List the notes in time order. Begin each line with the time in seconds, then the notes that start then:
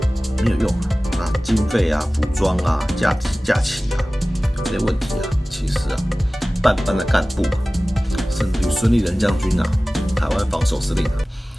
Already playing: E4 G4 A4 C5 D5
0.02 C2 C5 E5, kick, shaker
0.16 shaker
0.24 open hi-hat, shaker
0.38 A4 C5, closed hi-hat, shaker
0.46 E4 G4 A4 C5 D5, kick, cross-stick, shaker
0.60 C5 E5, closed hi-hat
0.68 C2, open hi-hat, high conga, shaker
0.82 closed hi-hat, shaker
0.90 C5 E5, kick, shaker
1.04 E4 G4 A4 C5 D5, closed hi-hat, shaker
1.13 A1, snare, open hi-hat, shaker
1.26 closed hi-hat, shaker
1.35 kick, cross-stick, shaker
1.48 C2, snare, closed hi-hat, shaker
1.57 D2 D4 F#4 A4 C5 D5, open hi-hat, shaker
1.70 D5 F#5, closed hi-hat, shaker
1.79 D2, kick, shaker
1.93 shaker
2.01 open hi-hat, shaker
2.14 closed hi-hat, shaker
2.23 D4 F#4 A4 C5 D5, kick, cross-stick, shaker
2.37 F#5 A5, closed hi-hat, shaker
2.45 D2, open hi-hat, high conga, shaker
2.59 cross-stick, closed hi-hat, shaker
2.67 kick, shaker
2.81 D5 B5, closed hi-hat, shaker
2.89 C2 D4 F#4 A4 C5 D5, snare, open hi-hat, high conga, shaker
3.03 closed hi-hat, shaker
3.11 kick, cross-stick, shaker
3.25 D2 D5 B5, snare, closed hi-hat, shaker
3.33 C2, open hi-hat, shaker
3.47 closed hi-hat, shaker
3.55 G1 B4 D5, kick, crash, shaker
3.69 shaker
3.77 open hi-hat, shaker
3.91 G4 B4, closed hi-hat, shaker
3.99 F#4 G4 A4 B4 D5, kick, cross-stick, shaker
4.13 B4 D5, closed hi-hat
4.21 G1, open hi-hat, high conga, shaker
4.35 closed hi-hat, shaker
4.43 B4 D5, kick, shaker
4.57 F#4 G4 A4 B4 D5, closed hi-hat, shaker
4.66 D1, snare, open hi-hat, shaker
4.79 closed hi-hat, shaker
4.88 kick, cross-stick, shaker
5.01 G1, snare, closed hi-hat, shaker
5.10 D1 F#4 G4 A4 B4 D5, open hi-hat, shaker
5.23 G4 E5, closed hi-hat, shaker
5.32 G1, kick, shaker
5.46 shaker
5.54 open hi-hat, shaker
5.68 closed hi-hat, shaker
5.76 F#4 G4 A4 B4 D5, kick, cross-stick, shaker
5.90 B4 G5, closed hi-hat, shaker
5.98 G1, open hi-hat, high conga, shaker
6.12 cross-stick, closed hi-hat, shaker
6.20 kick, shaker
6.34 D5 F#5, closed hi-hat, shaker
6.42 D1, snare, open hi-hat, high conga, shaker
6.56 closed hi-hat, shaker
6.64 kick, cross-stick, shaker
6.78 G1 F#4 G4 A4 B4 C5 D5 E5, snare, closed hi-hat, shaker
6.86 C2 E4 G4 A4 C5 D5, open hi-hat, shaker
7.00 closed hi-hat, shaker
7.08 C2 E5 G5, kick, shaker
7.22 shaker
7.30 open hi-hat, shaker
7.44 C5 E5, closed hi-hat, shaker
7.52 E4 G4 A4 C5 D5, kick, cross-stick, shaker
7.66 E5 G5, closed hi-hat
7.74 C2, open hi-hat, high conga, shaker
7.88 closed hi-hat, shaker
7.96 E5 G5, kick, shaker
8.10 E4 G4 A4 C5 D5, closed hi-hat, shaker
8.18 A1, snare, open hi-hat, shaker
8.32 closed hi-hat, shaker
8.40 kick, cross-stick, shaker
8.54 C2, snare, closed hi-hat, shaker
8.63 D2 D4 F#4 A4 C5 D5, open hi-hat, shaker
8.76 F#5 A5, closed hi-hat, shaker
8.85 D2, kick, shaker
8.98 shaker
9.07 open hi-hat, shaker
9.21 closed hi-hat, shaker
9.29 D4 F#4 A4 C5 D5, kick, cross-stick, shaker
9.42 A5 C6, closed hi-hat, shaker
9.51 D2, open hi-hat, high conga, shaker
9.65 cross-stick, closed hi-hat, shaker
9.73 kick, shaker
9.87 D5 B5, closed hi-hat, shaker
9.95 C2 D4 F#4 A4 C5 D5, snare, open hi-hat, high conga, shaker
10.09 closed hi-hat, shaker
10.17 kick, cross-stick, shaker
10.31 D2 F#5 A5, snare, closed hi-hat, shaker
10.39 C2, open hi-hat, shaker
10.53 closed hi-hat, shaker
10.61 G1 B4 D5, kick, shaker
10.75 shaker
10.83 open hi-hat, shaker
10.97 G4 B4, closed hi-hat, shaker
11.05 F#4 G4 A4 B4 D5, kick, cross-stick, shaker
11.19 B4 D5, closed hi-hat